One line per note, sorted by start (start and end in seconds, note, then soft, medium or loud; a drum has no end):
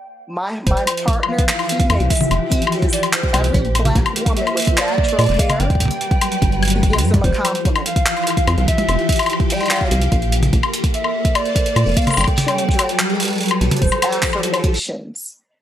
0.00 0.46 G5 loud
0.67 0.75 F1 loud
0.67 3.75 F3 medium
0.67 1.05 C5 medium
0.67 kick loud
0.67 closed hi-hat medium
0.77 closed hi-hat soft
0.87 closed hi-hat loud
0.87 high woodblock medium
0.97 closed hi-hat medium
1.07 4.49 E3 medium
1.07 kick loud
1.07 closed hi-hat medium
1.23 high woodblock medium
1.28 2.12 F5 loud
1.39 4.49 G4 medium
1.39 kick loud
1.39 closed hi-hat medium
1.49 clap loud
1.49 closed hi-hat medium
1.59 closed hi-hat soft
1.59 high woodblock medium
1.69 closed hi-hat medium
1.80 kick loud
1.80 closed hi-hat medium
1.90 1.99 F2 loud
1.90 closed hi-hat medium
1.90 high woodblock medium
2.00 2.09 C2 loud
2.00 closed hi-hat soft
2.10 2.72 E5 loud
2.10 kick loud
2.10 closed hi-hat medium
2.16 closed hi-hat medium
2.21 mid tom medium
2.31 2.40 F1 loud
2.31 closed hi-hat medium
2.31 high woodblock medium
2.51 kick loud
2.51 closed hi-hat loud
2.62 closed hi-hat medium
2.67 high woodblock medium
2.72 closed hi-hat medium
2.82 kick loud
2.82 closed hi-hat soft
2.93 3.02 D5 medium
2.93 closed hi-hat loud
3.03 closed hi-hat medium
3.03 high woodblock medium
3.13 3.71 C5 medium
3.13 clap loud
3.13 closed hi-hat medium
3.23 kick loud
3.23 closed hi-hat soft
3.34 3.51 C2 medium
3.34 closed hi-hat loud
3.34 high woodblock medium
3.44 closed hi-hat medium
3.54 3.93 A#1 loud
3.54 kick loud
3.54 closed hi-hat medium
3.65 closed hi-hat soft
3.75 5.60 A#3 medium
3.75 closed hi-hat loud
3.75 high woodblock medium
3.85 closed hi-hat medium
3.85 mid tom medium
3.95 4.04 A#1 loud
3.95 kick loud
3.95 closed hi-hat medium
4.06 closed hi-hat soft
4.06 high woodblock medium
4.11 5.60 C5 medium
4.16 closed hi-hat medium
4.26 kick loud
4.26 closed hi-hat medium
4.37 4.79 E5 loud
4.37 closed hi-hat medium
4.47 closed hi-hat soft
4.47 high woodblock soft
4.57 6.26 D5 medium
4.57 closed hi-hat medium
4.60 closed hi-hat medium
4.62 closed hi-hat medium
4.65 kick loud
4.65 closed hi-hat soft
4.67 closed hi-hat medium
4.78 5.41 D5 loud
4.78 clap loud
4.78 closed hi-hat medium
4.78 high woodblock medium
4.88 closed hi-hat soft
4.98 kick loud
5.08 closed hi-hat medium
5.19 5.27 A#2 loud
5.19 closed hi-hat medium
5.19 high woodblock medium
5.21 closed hi-hat soft
5.24 closed hi-hat soft
5.26 closed hi-hat soft
5.29 5.38 F1 loud
5.29 closed hi-hat soft
5.32 closed hi-hat soft
5.34 closed hi-hat soft
5.37 kick loud
5.37 closed hi-hat soft
5.39 5.61 F5 loud
5.39 closed hi-hat medium
5.50 closed hi-hat medium
5.50 mid tom medium
5.50 high woodblock medium
5.60 5.69 G1 loud
5.60 7.24 G3 medium
5.60 7.04 G5 loud
5.60 closed hi-hat medium
5.70 kick loud
5.70 closed hi-hat soft
5.75 kick medium
5.80 kick medium
5.80 closed hi-hat loud
5.80 mid tom soft
5.83 kick medium
5.83 mid tom soft
5.85 7.24 B4 medium
5.85 mid tom medium
5.88 closed hi-hat medium
5.88 mid tom medium
5.95 7.24 F#3 medium
6.01 closed hi-hat medium
6.11 kick loud
6.11 closed hi-hat soft
6.21 closed hi-hat medium
6.21 high woodblock medium
6.32 closed hi-hat soft
6.42 6.95 G1 loud
6.42 kick loud
6.42 closed hi-hat medium
6.52 closed hi-hat soft
6.63 closed hi-hat soft
6.63 high woodblock soft
6.65 closed hi-hat medium
6.68 closed hi-hat medium
6.70 closed hi-hat medium
6.83 kick loud
6.83 closed hi-hat medium
6.93 7.05 D2 loud
6.93 closed hi-hat soft
6.93 high woodblock medium
6.98 closed hi-hat medium
7.04 7.21 G2 medium
7.14 kick loud
7.14 closed hi-hat medium
7.14 mid tom medium
7.24 7.33 F1 loud
7.24 10.32 F3 medium
7.24 7.62 C5 loud
7.24 kick loud
7.24 closed hi-hat medium
7.34 closed hi-hat soft
7.45 closed hi-hat medium
7.45 high woodblock soft
7.55 closed hi-hat soft
7.62 11.06 E3 medium
7.62 kick loud
7.62 closed hi-hat medium
7.76 closed hi-hat soft
7.76 high woodblock medium
7.86 8.64 F5 loud
7.86 closed hi-hat medium
7.96 11.06 G4 medium
7.96 kick loud
7.96 closed hi-hat medium
8.06 clap loud
8.06 closed hi-hat medium
8.17 closed hi-hat soft
8.17 high woodblock soft
8.23 closed hi-hat medium
8.23 high woodblock soft
8.30 high woodblock soft
8.37 kick loud
8.37 closed hi-hat medium
8.47 8.56 F2 loud
8.47 closed hi-hat soft
8.47 high woodblock medium
8.58 8.66 C2 loud
8.58 closed hi-hat soft
8.68 9.26 E5 loud
8.68 kick loud
8.68 closed hi-hat medium
8.78 closed hi-hat medium
8.78 mid tom medium
8.89 8.97 F1 loud
8.89 closed hi-hat medium
8.89 high woodblock medium
8.99 closed hi-hat soft
9.09 kick loud
9.09 closed hi-hat medium
9.12 closed hi-hat medium
9.16 closed hi-hat medium
9.19 closed hi-hat medium
9.19 high woodblock medium
9.23 closed hi-hat soft
9.26 closed hi-hat soft
9.26 high woodblock medium
9.30 closed hi-hat soft
9.30 high woodblock medium
9.40 kick loud
9.40 closed hi-hat soft
9.50 9.72 G5 loud
9.50 closed hi-hat medium
9.60 closed hi-hat soft
9.60 high woodblock soft
9.63 closed hi-hat soft
9.63 high woodblock soft
9.66 high woodblock soft
9.68 clap loud
9.68 closed hi-hat medium
9.68 high woodblock soft
9.71 10.32 F5 medium
9.71 high woodblock soft
9.73 closed hi-hat soft
9.73 high woodblock soft
9.76 high woodblock soft
9.78 kick loud
9.78 closed hi-hat soft
9.78 high woodblock soft
9.91 10.09 C2 loud
9.91 closed hi-hat medium
10.02 closed hi-hat medium
10.12 10.50 A#1 loud
10.12 kick loud
10.12 closed hi-hat medium
10.22 closed hi-hat soft
10.32 12.17 A#3 medium
10.32 closed hi-hat medium
10.43 closed hi-hat medium
10.43 mid tom medium
10.53 10.62 A#1 loud
10.53 kick loud
10.53 closed hi-hat medium
10.58 14.79 A4 medium
10.63 closed hi-hat soft
10.63 high woodblock medium
10.74 closed hi-hat medium
10.84 kick loud
10.84 closed hi-hat medium
10.94 11.36 E5 medium
10.94 closed hi-hat medium
11.04 high woodblock medium
11.15 12.17 C5 medium
11.15 12.83 D5 medium
11.25 kick loud
11.25 closed hi-hat medium
11.35 11.98 D5 medium
11.35 closed hi-hat medium
11.35 high woodblock medium
11.45 closed hi-hat soft
11.56 kick loud
11.56 closed hi-hat medium
11.66 closed hi-hat medium
11.76 11.85 A#2 loud
11.76 closed hi-hat medium
11.76 high woodblock medium
11.86 11.95 F1 loud
11.86 closed hi-hat soft
11.89 closed hi-hat soft
11.92 closed hi-hat soft
11.94 12.16 F5 loud
11.94 closed hi-hat soft
11.97 kick loud
11.97 closed hi-hat medium
11.99 closed hi-hat soft
12.02 closed hi-hat soft
12.04 closed hi-hat soft
12.07 closed hi-hat medium
12.07 mid tom medium
12.07 high woodblock soft
12.10 high woodblock soft
12.14 13.82 G3 medium
12.14 13.57 G5 loud
12.14 closed hi-hat medium
12.14 high woodblock medium
12.17 12.26 G1 loud
12.17 high woodblock medium
12.21 high woodblock medium
12.24 kick loud
12.24 closed hi-hat soft
12.24 high woodblock medium
12.38 closed hi-hat medium
12.38 mid tom medium
12.47 13.82 F#3 medium
12.47 closed hi-hat medium
12.47 high woodblock medium
12.58 closed hi-hat medium
12.69 kick loud
12.74 closed hi-hat soft
12.79 closed hi-hat loud
12.79 high woodblock medium
12.89 13.82 B4 medium
12.89 closed hi-hat medium
12.99 clap loud
12.99 closed hi-hat medium
13.10 closed hi-hat soft
13.20 closed hi-hat medium
13.23 closed hi-hat medium
13.25 closed hi-hat medium
13.28 closed hi-hat soft
13.30 closed hi-hat soft
13.33 closed hi-hat soft
13.35 closed hi-hat soft
13.38 closed hi-hat soft
13.41 closed hi-hat medium
13.43 closed hi-hat soft
13.46 closed hi-hat soft
13.48 closed hi-hat soft
13.51 closed hi-hat soft
13.51 high woodblock medium
13.61 13.70 B1 loud
13.61 closed hi-hat medium
13.71 closed hi-hat medium
13.71 mid tom medium
13.77 closed hi-hat medium
13.81 13.90 F1 loud
13.81 14.79 F3 medium
13.81 14.60 C5 loud
13.81 kick loud
13.81 closed hi-hat medium
13.92 14.79 G4 medium
13.92 closed hi-hat soft
13.92 high woodblock medium
14.02 closed hi-hat loud
14.02 high woodblock medium
14.12 closed hi-hat medium
14.17 14.79 E3 medium
14.23 kick loud
14.23 clap loud
14.23 closed hi-hat medium
14.33 closed hi-hat soft
14.33 high woodblock medium
14.43 closed hi-hat loud
14.54 closed hi-hat medium
14.54 high woodblock medium
14.64 kick loud
14.64 closed hi-hat medium
14.74 closed hi-hat soft